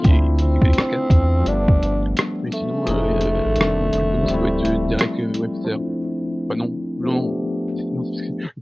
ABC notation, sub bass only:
X:1
M:4/4
L:1/16
Q:"Swing 16ths" 1/4=85
K:Dm
V:1 name="Sub bass" clef=bass
D,,3 E,, z2 E,,2 G,,,2 G,,,2 z4 | F,,,3 ^G,,, F,,,2 F,,,2 D,,,2 D,,,2 z4 | z16 |]